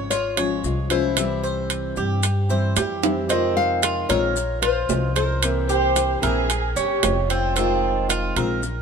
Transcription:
Already playing: upright bass G#1, nylon-string guitar C#4 F4
0.10 cuban tres F4, nylon-string guitar C#5, muted nylon-string guitar stroke, high timbale, maracas
0.37 nylon-string guitar F3 G#3 C#4 F4, cuban tres C#5, high timbale, maracas
0.64 upright bass C2, nylon-string guitar F3 G#3 C#4 F4, maracas
0.90 nylon-string guitar F3 G#3 C#4 F4 C5, cuban tres E4, high timbale, maracas
1.16 nylon-string guitar C3 E3 G3 C4 E4, high timbale, maracas
1.43 cuban tres C5, maracas
1.70 high timbale, maracas
1.96 upright bass G2, cuban tres G4, maracas
2.23 muted nylon-string guitar stroke, high timbale, maracas
2.49 nylon-string guitar E3 G3 C4 E4, cuban tres C5, maracas
2.76 upright bass F2, nylon-string guitar E3 G3 C4 E4, cuban tres G4, high timbale, low timbale, maracas
3.03 nylon-string guitar E3 G3 C4 E4, high timbale, maracas
3.29 nylon-string guitar C3 D#3 G#3 C4 F4 D#5, cuban tres C4, high timbale, maracas
3.57 nylon-string guitar F5
3.82 cuban tres F4, high timbale, low timbale, maracas
4.09 upright bass A#1, nylon-string guitar D#3 G#3 C4 F4 C#5, cuban tres A#4, high timbale, maracas
4.36 muted nylon-string guitar stroke, maracas
4.62 cuban tres F4, nylon-string guitar C5, high timbale
4.89 upright bass C2, nylon-string guitar F3 G#3 C#4 F4, low timbale, maracas
5.16 nylon-string guitar A#4, cuban tres C5, high timbale, maracas
5.42 nylon-string guitar C3 E3 A#3 C4 E4, high timbale, maracas
5.69 cuban tres G4, violin section C5, maracas
5.96 high timbale, low timbale, maracas
6.22 upright bass A#1, nylon-string guitar E3 A#3 C4 E4, violin section G#4, cuban tres A#4, high timbale, maracas
6.50 muted nylon-string guitar stroke, high timbale, maracas
6.76 upright bass G1, cuban tres C#4, violin section G4, maracas
7.03 upright bass F1, nylon-string guitar F3 G#3 C#4 F4, high timbale, low timbale, maracas
7.29 cuban tres C4, violin section F4, high timbale, maracas
7.56 nylon-string guitar C3 D#3 G#3 C4 F4, cuban tres C4, high timbale, maracas
8.09 cuban tres F4, high timbale, low timbale, maracas
8.36 upright bass A#1, nylon-string guitar D#3 G#3 C4 F4, cuban tres A#4, high timbale, maracas
8.63 muted nylon-string guitar stroke, maracas

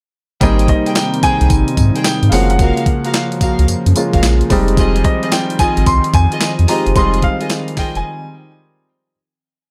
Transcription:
0.41 analog synth bass G#1, analog synth pad C3 D#3 G3 C4 D#4, grand piano G3 A#3 C4 D#4, string section G#4 C5 G5, kick, closed hi-hat, tambourine
0.59 closed hi-hat
0.68 grand piano D#5, kick, closed hi-hat
0.86 string section G#4 C5 G5, closed hi-hat
0.95 grand piano G5, snare, clap, closed hi-hat, tambourine
1.14 closed hi-hat
1.23 analog synth bass C2, string section G#4 C5 G5, grand piano G#5, kick, closed hi-hat, tambourine
1.41 analog synth bass C2, closed hi-hat
1.50 analog synth bass G#1, kick, closed hi-hat, tambourine
1.68 closed hi-hat
1.77 analog synth bass G#2, kick, closed hi-hat, tambourine
1.95 string section G#4 C5 G5, closed hi-hat
2.05 grand piano G5, snare, clap, closed hi-hat, tambourine
2.23 analog synth bass G#2, closed hi-hat
2.29 analog synth bass F#1, analog synth pad C#3 F3 A#3, grand piano G#3 A#3 C#4 F5 F#5, string section F#4 A#4 F5, open hi-hat, tambourine
2.34 grand piano F3
2.50 grand piano F#5, closed hi-hat
2.59 string section F#4 A#4 F5, kick, closed hi-hat, tambourine
2.77 closed hi-hat
2.86 kick, closed hi-hat
3.04 string section F#4 A#4 F5, closed hi-hat
3.14 snare, clap, closed hi-hat, tambourine
3.32 closed hi-hat
3.41 analog synth bass C#2, string section F#4 A#4 F5, kick, closed hi-hat, tambourine
3.59 analog synth bass C#2, closed hi-hat
3.68 analog synth bass F#2, closed hi-hat, tambourine
3.86 analog synth bass F#2, closed hi-hat
3.96 grand piano G#3 A#3 C#4 F4, closed hi-hat, tambourine
4.13 analog synth bass F#1, string section F#4 A#4 F5, kick, closed hi-hat
4.23 analog synth bass A#1, snare, clap, closed hi-hat, tambourine
4.41 closed hi-hat
4.50 analog synth bass F1, analog synth pad D#3 C4, grand piano G3 G#3 C4 D#4, kick, open hi-hat, tambourine
4.68 closed hi-hat
4.77 string section F4 G#4 D#5, kick, closed hi-hat, tambourine
4.96 closed hi-hat
5.04 grand piano D#5, kick, closed hi-hat
5.22 string section F4 G#4 D#5, closed hi-hat
5.32 grand piano G5, snare, clap, closed hi-hat, tambourine
5.50 closed hi-hat
5.59 analog synth bass G#1, string section F4 G#4 D#5, grand piano G#5, kick, closed hi-hat, tambourine
5.77 analog synth bass G#1, closed hi-hat
5.86 analog synth bass C2, grand piano C6, kick, closed hi-hat, tambourine
6.04 closed hi-hat
6.14 analog synth bass F2, grand piano G#5, kick, closed hi-hat, tambourine
6.31 string section F4 G#4 D#5, closed hi-hat
6.41 snare, clap, closed hi-hat, tambourine
6.59 analog synth bass F2, closed hi-hat
6.68 grand piano G#3 C4 D#4 G4 A#5, string section F4 G#4 D#5, open hi-hat, tambourine
6.86 analog synth bass F#1, closed hi-hat
6.95 analog synth bass F1, analog synth pad D#3, grand piano G3 G#3 C4 D#4 C6, string section F4 G#4 D#5, kick, closed hi-hat, tambourine
7.14 closed hi-hat
7.22 grand piano F5, kick, closed hi-hat
7.40 string section F4 G#4 D#5, closed hi-hat
7.50 snare, clap, closed hi-hat, tambourine
7.68 closed hi-hat
7.77 analog synth bass F1, string section F4 G#4 D#5, grand piano G5, kick, snare, open hi-hat, tambourine
7.95 analog synth bass F1, grand piano G#5, closed hi-hat

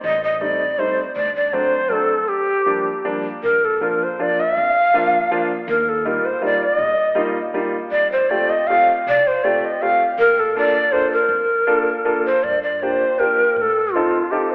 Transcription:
0.03 upright bass A1, shakuhachi D#5
0.24 shakuhachi D#5
0.35 shakuhachi D#5
0.41 upright piano G3 A3 C4 D#4, shakuhachi D5
0.78 upright piano G3 A3 C4 D#4, shakuhachi C5
1.15 upright bass D2, shakuhachi D5
1.36 shakuhachi D5
1.53 upright piano F#3 A3 C4 D4, shakuhachi C5
1.89 upright piano F#3 A3 C4 D4, shakuhachi A4 A#4
2.28 shakuhachi G4
2.66 upright piano F3 G3 A#3 D4
3.05 upright piano F3 G3 A#3 D4
3.43 upright bass A#1, shakuhachi A#4
3.65 shakuhachi A4
3.81 upright piano F3 A#3 D4 F4, shakuhachi A#4
4.04 shakuhachi C5
4.19 upright piano F3 A#3 D4 F4, shakuhachi D5
4.40 shakuhachi E5
4.56 upright bass F2, shakuhachi F5
4.94 upright piano F3 A#3 D4 F4
5.31 upright piano F3 A#3 D4 F4
5.68 upright bass D#2, shakuhachi A#4
5.89 shakuhachi A4
6.05 upright piano G3 A#3 D#4 F4, shakuhachi A#4
6.25 shakuhachi C5
6.42 upright piano G3 A#3 D#4 F4, shakuhachi D5
6.63 shakuhachi D5
6.78 upright bass A#1, shakuhachi D#5
7.15 upright piano G3 A#3 D#4 F4
7.54 upright piano G3 A#3 D#4 F4
7.91 upright bass F2, shakuhachi D5
8.12 shakuhachi C5
8.30 upright piano A3 C4 F4 G4, shakuhachi D5
8.50 shakuhachi D#5
8.67 upright piano A3 C4 F4 G4, shakuhachi F5
9.06 upright bass C2, shakuhachi D5
9.27 shakuhachi C5
9.44 upright piano A3 C4 F4 G4, shakuhachi D5
9.65 shakuhachi D#5
9.82 upright piano A3 C4 F4 G4, shakuhachi F5
10.18 upright bass A#1, shakuhachi A#4
10.40 shakuhachi A4
10.55 upright piano A#3 D4 F4 A4, shakuhachi D5
10.92 upright piano A#3 D4 F4 A4, shakuhachi C5
11.13 shakuhachi A#4
11.29 upright bass F2
11.67 upright piano A#3 D4 F4 A4
12.05 upright piano A#3 D4 F4 A4
12.26 shakuhachi C5
12.43 upright bass G2, shakuhachi D5
12.63 shakuhachi D5
12.82 upright piano A#3 D4 F4 G4, shakuhachi C5
13.19 upright piano A#3 D4 F4 G4, shakuhachi A#4
13.56 upright bass A2, shakuhachi A#4
13.62 shakuhachi A4
13.93 upright piano C4 D#4 F4 A4, shakuhachi F4
14.31 upright piano C4 D#4 F4 A4, shakuhachi G4
14.50 shakuhachi C5

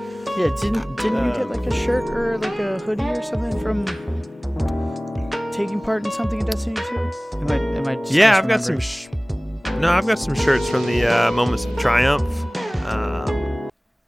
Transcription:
Already playing: grand piano G#2 G#3 A#3 B3 F#4, resonator guitar played with a steel bar A#4
0.26 resonator guitar played with a steel bar C#5, closed hi-hat
0.45 kick
0.62 analog synth bass F#1, kick, closed hi-hat
0.97 analog synth bass A#1, grand piano G#2 F#3 G#3 B3, resonator guitar played with a steel bar B4, clap, closed hi-hat
1.02 grand piano D#4
1.18 analog synth bass A#1
1.34 closed hi-hat
1.54 analog synth bass B1, closed hi-hat
1.67 analog synth bass C#2, grand piano C#3 G#3 B3, resonator guitar played with a steel bar A#4, kick, closed hi-hat
1.72 grand piano E3 D#4 F#4
2.07 closed hi-hat
2.43 resonator guitar played with a steel bar G#4, clap, closed hi-hat
2.79 closed hi-hat
2.99 resonator guitar played with a steel bar D#4, kick
3.15 closed hi-hat
3.35 kick
3.50 analog synth bass B1, grand piano C#3 E3 G#3 B3 D#4, kick, closed hi-hat
3.55 grand piano G#4
3.87 analog synth bass D#2, clap, closed hi-hat
4.07 analog synth bass D#2
4.24 closed hi-hat
4.43 analog synth bass C#2, closed hi-hat
4.56 analog synth bass D#2, grand piano A#2 D#3, kick, closed hi-hat
4.60 grand piano C#4 E4
4.65 grand piano G4
4.96 closed hi-hat
5.15 kick
5.32 resonator guitar played with a steel bar A#4, clap, closed hi-hat
5.68 closed hi-hat
6.04 resonator guitar played with a steel bar C#5, closed hi-hat
6.24 kick
6.40 analog synth bass C#2, kick, closed hi-hat
6.76 analog synth bass E2, resonator guitar played with a steel bar B4, clap, closed hi-hat
6.96 analog synth bass E2
7.12 closed hi-hat, open hi-hat
7.32 analog synth bass G#1, closed hi-hat
7.45 analog synth bass A#1, grand piano A#2 A#3, kick, closed hi-hat
7.50 grand piano C#4 E4, resonator guitar played with a steel bar A#4
7.54 grand piano G#4
7.85 closed hi-hat
8.21 resonator guitar played with a steel bar E5, clap, closed hi-hat
8.57 closed hi-hat
8.77 kick
8.93 closed hi-hat
9.13 kick
9.29 analog synth bass G#1, kick, closed hi-hat
9.64 analog synth bass A1, grand piano A2 A3 C4 G4, clap, closed hi-hat
9.69 grand piano B4
9.85 analog synth bass B1
10.02 closed hi-hat, open hi-hat
10.12 closed hi-hat
10.21 analog synth bass F#1, closed hi-hat
10.30 closed hi-hat
10.34 analog synth bass G#1, grand piano G#2 G#3, kick, closed hi-hat, downlifter
10.39 grand piano B3 F#4, resonator guitar played with a steel bar A#4
10.43 grand piano G#4
10.94 analog synth bass F#1, kick
11.10 resonator guitar played with a steel bar B4, snare, closed hi-hat
11.30 analog synth bass B1
11.46 analog synth bass B1, kick, closed hi-hat
11.77 resonator guitar played with a steel bar A#4
11.82 resonator guitar played with a steel bar B4, closed hi-hat
12.02 kick
12.19 analog synth bass D#2, kick, closed hi-hat
12.55 resonator guitar played with a steel bar F#4, snare, closed hi-hat
12.74 analog synth bass G#1, kick, snare
12.89 analog synth bass B1, grand piano G#2 G#3 B3 F#4, closed hi-hat
12.94 grand piano G#4
13.23 analog synth bass C#2, grand piano C#3 G#3 B3, kick, closed hi-hat
13.28 grand piano D#4 E4, resonator guitar played with a steel bar G#4
13.32 grand piano F4
13.39 grand piano F#4

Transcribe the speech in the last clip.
yeah, didn't didn't you get Um, like a shirt or like a hoodie or something from taking part in something in Destiny 2? Am I am I just yeah, I've got some. Sh- no, I've got some shirts from the uh, Moments of Triumph. Um,